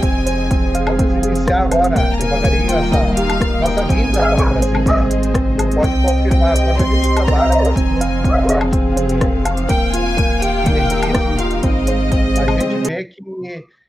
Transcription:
Already playing: string section C4 D#5
0.02 sub bass F1, string section F3, felt piano C4, violin section G#5, kick, closed hi-hat
0.21 string section G#4
0.26 felt piano C5, closed hi-hat
0.51 felt piano C4, kick, closed hi-hat
0.75 felt piano F5, closed hi-hat
0.87 string section F5, low woodblock
0.98 felt piano C4, kick, closed hi-hat
1.23 felt piano G#4, closed hi-hat
1.35 closed hi-hat
1.48 felt piano C4, kick, cross-stick, closed hi-hat
1.71 felt piano C5, closed hi-hat, low woodblock
1.84 closed hi-hat
1.95 sub bass D#1, string section D#3, felt piano A#3, violin section G5, kick, closed hi-hat
2.08 string section G3
2.13 violin section A#5
2.20 felt piano A#4, violin section G#5, closed hi-hat
2.24 string section D#4
2.44 felt piano A#3, kick, closed hi-hat
2.68 felt piano F4, violin section G5, closed hi-hat
2.92 felt piano A#3, violin section D#5, kick, closed hi-hat
3.15 felt piano G4, violin section F5, closed hi-hat
3.30 closed hi-hat, low woodblock
3.40 felt piano A#3, kick, cross-stick, closed hi-hat
3.63 felt piano A#4, violin section G5, closed hi-hat
3.78 closed hi-hat
3.88 sub bass G#1, string section G#3, felt piano C4, violin section G#5, kick, closed hi-hat
4.13 felt piano G#4, closed hi-hat
4.19 string section G#4
4.38 felt piano C4, string section D#5, kick, closed hi-hat
4.61 string section C5, felt piano C5, closed hi-hat
4.75 low woodblock
4.86 felt piano C4, kick, closed hi-hat
5.09 felt piano D#5, closed hi-hat
5.23 closed hi-hat
5.34 felt piano C4, kick, cross-stick, closed hi-hat
5.58 felt piano G#4, closed hi-hat, low woodblock
5.71 closed hi-hat
5.82 sub bass C2, string section C3, felt piano C4, violin section G5, kick, closed hi-hat
6.07 string section G4, felt piano C5, closed hi-hat
6.16 string section C4
6.30 felt piano C4, violin section G5, kick, closed hi-hat
6.55 felt piano D#5, closed hi-hat
6.78 felt piano C4, violin section C6, kick, closed hi-hat
7.04 felt piano G4, closed hi-hat
7.17 closed hi-hat, low woodblock
7.25 felt piano C4, violin section A#5, kick, cross-stick, closed hi-hat
7.52 felt piano C5, closed hi-hat
7.65 closed hi-hat
7.74 sub bass F1, string section F3, felt piano C4, violin section G#5, kick, closed hi-hat
8.01 felt piano F5, closed hi-hat
8.24 felt piano C4, kick, closed hi-hat
8.38 string section F5
8.49 felt piano G#4, closed hi-hat
8.61 string section G#4, low woodblock
8.73 felt piano C4, kick, closed hi-hat
8.97 felt piano C5, closed hi-hat
9.09 closed hi-hat
9.21 felt piano C4, kick, cross-stick, closed hi-hat
9.45 felt piano F5, closed hi-hat, low woodblock
9.57 closed hi-hat
9.69 sub bass D#1, string section D#3, felt piano A#3, violin section G5, kick, closed hi-hat
9.93 felt piano F4, violin section G#5, closed hi-hat
10.11 string section D#4
10.17 felt piano A#3, kick, closed hi-hat
10.41 felt piano G4, violin section G5, closed hi-hat
10.49 string section G4
10.66 felt piano A#3, kick, closed hi-hat
10.90 felt piano A#4, closed hi-hat
11.03 closed hi-hat, low woodblock
11.14 felt piano A#3, kick, cross-stick, closed hi-hat
11.39 felt piano F4, violin section F5, closed hi-hat
11.51 closed hi-hat
11.63 sub bass G#1, string section G#3, felt piano C4, violin section D#5, kick, closed hi-hat
11.74 string section G#4
11.87 felt piano C5, closed hi-hat
12.12 felt piano C4, kick, closed hi-hat
12.19 string section C5
12.36 felt piano D#5, closed hi-hat
12.48 string section D#5, low woodblock
12.60 felt piano C4, closed hi-hat
12.85 felt piano G#4, closed hi-hat

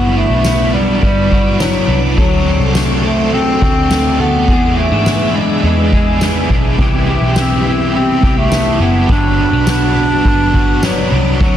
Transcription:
Already playing: picked electric bass G1, overdriven electric guitar G2 D3 F#3 B3 D4 B4, clarinet B3, clean electric guitar B3 F#4, string machine E4 F#5 B5 D6
0.15 overdriven electric guitar F#3 B3 D4 B4, clarinet A3, ride
0.30 picked electric bass B1
0.44 overdriven electric guitar F#3 B3 D4 B4, snare, ride, tambourine
0.73 overdriven electric guitar F#3 B3 D4 B4, clarinet G3, ride
1.02 picked electric bass G1, overdriven electric guitar G2 D3 F#3 B3 D4 B4, clarinet G3, kick, ride
1.31 overdriven electric guitar F#3 B3 D4 B4, clean electric guitar F#4, kick
1.59 overdriven electric guitar F#3 B3 D4 B4, clarinet F#3, snare, tambourine
1.88 picked electric bass C2, overdriven electric guitar F#3 B3 D4 B4, ride
2.17 picked electric bass D2, overdriven electric guitar D3 F#3 C4 D4 A4, clarinet F#3, clean electric guitar F#4, string machine A4 C6 D6, kick
2.45 overdriven electric guitar C4 D4 A4, ride
2.60 picked electric bass C2
2.74 overdriven electric guitar F#3 C4 D4 A4, clean electric guitar A3, snare, ride, tambourine
3.03 clarinet A3, overdriven electric guitar C4 D4 A4, ride
3.32 overdriven electric guitar D3 F#3 C4 D4 A4, clean electric guitar A3, clarinet C4, ride
3.60 picked electric bass D2, overdriven electric guitar C4 D4 A4, clean electric guitar F#4, kick, ride
3.90 overdriven electric guitar F#3 C4 D4 A4, clean electric guitar A3, snare, tambourine
4.19 picked electric bass D2, clarinet B3, overdriven electric guitar C4 D4 A4, ride
4.48 picked electric bass E2, overdriven electric guitar E3 G#3 B3 D4 G#4, string machine G#4 E5 B5, kick
4.76 clarinet A3, overdriven electric guitar B3 D4 G#4, clean electric guitar C4, ride
4.91 picked electric bass G#2, clean electric guitar D4
5.05 overdriven electric guitar G#3 B3 D4 G#4, snare, ride, tambourine
5.33 clarinet G#3, overdriven electric guitar B3 D4 G#4, ride
5.62 picked electric bass E2, overdriven electric guitar E3 G#3 B3 D4 G#4, clarinet G#3, ride
5.92 overdriven electric guitar B3 D4 G#4, kick, ride
6.21 overdriven electric guitar G#3 B3 D4 G#4, snare, tambourine
6.50 picked electric bass B1, overdriven electric guitar B3 D4 G#4, kick
6.78 picked electric bass C2, overdriven electric guitar C3 G3 B3 E4 G4, clean electric guitar E3, string machine G4 B5 C6, kick, ride
7.07 overdriven electric guitar B3 E4 G4, vibraphone D6, ride
7.21 picked electric bass B1
7.35 overdriven electric guitar G3 B3 E4 G4, clarinet C4, snare, ride, tambourine
7.64 overdriven electric guitar B3 E4 G4, clarinet C4, ride
7.93 overdriven electric guitar C3 G3 B3 E4 G4, clarinet C4, ride
8.22 picked electric bass C2, overdriven electric guitar B3 E4 G4, kick
8.38 clarinet A3
8.50 overdriven electric guitar G3 B3 E4 G4, vibraphone A5, snare, tambourine
8.70 vibraphone D6
8.80 picked electric bass F#1, clarinet B3, overdriven electric guitar B3 E4 G4
9.08 picked electric bass G1, overdriven electric guitar G2 D3 F#3 B3 D4 B4, clarinet D4, string machine F#4 F#5 D6, clean electric guitar F#4, kick, ride
9.36 overdriven electric guitar F#3 B3 D4 B4, clean electric guitar C4, ride
9.53 picked electric bass B1, clean electric guitar D4
9.66 overdriven electric guitar F#3 B3 D4 B4, vibraphone F#5, snare, ride, tambourine
9.70 clarinet D4
9.95 overdriven electric guitar F#3 B3 D4 B4, ride
10.24 picked electric bass G1, overdriven electric guitar G2 D3 F#3 B3 D4 B4, kick, ride
10.53 overdriven electric guitar F#3 B3 D4 B4, clean electric guitar F#4, kick, ride
10.82 overdriven electric guitar F#3 B3 D4 B4, clarinet F#3, vibraphone D5, snare, tambourine
11.10 picked electric bass C2, overdriven electric guitar F#3 B3 D4 B4, ride
11.40 picked electric bass D2, overdriven electric guitar D3 F#3 C4 D4 A4, clarinet F#3, clean electric guitar F#4, string machine A4 C6 D6, kick

